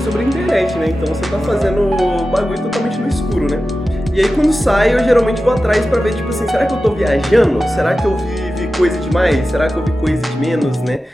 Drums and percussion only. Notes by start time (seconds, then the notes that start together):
0.12 closed hi-hat
0.32 closed hi-hat
0.49 closed hi-hat
0.69 closed hi-hat
0.87 kick
1.06 closed hi-hat
1.24 clap, closed hi-hat
1.44 closed hi-hat
1.61 kick, closed hi-hat
1.99 closed hi-hat
2.19 closed hi-hat
2.36 closed hi-hat
2.57 closed hi-hat
2.74 clap, closed hi-hat
2.94 closed hi-hat
3.11 kick, closed hi-hat
3.32 kick, closed hi-hat
3.49 closed hi-hat
3.69 closed hi-hat
3.87 kick
4.07 kick, closed hi-hat
4.24 clap, closed hi-hat
4.44 closed hi-hat
4.61 kick, closed hi-hat
4.99 closed hi-hat
5.19 closed hi-hat
5.37 closed hi-hat
5.57 kick, closed hi-hat
5.74 clap, closed hi-hat
5.94 closed hi-hat
6.12 closed hi-hat
6.32 closed hi-hat
6.49 closed hi-hat
6.69 closed hi-hat
6.87 kick
7.07 closed hi-hat
7.24 clap, closed hi-hat
7.44 kick, closed hi-hat
7.62 closed hi-hat
7.99 kick, closed hi-hat
8.19 closed hi-hat
8.37 closed hi-hat
8.57 closed hi-hat
8.74 clap, closed hi-hat
8.94 closed hi-hat
9.12 kick, closed hi-hat
9.32 kick, clap, closed hi-hat
9.49 closed hi-hat
9.69 closed hi-hat
9.87 kick
10.07 kick, closed hi-hat
10.24 clap, closed hi-hat
10.44 closed hi-hat
10.62 closed hi-hat
10.74 closed hi-hat
10.87 closed hi-hat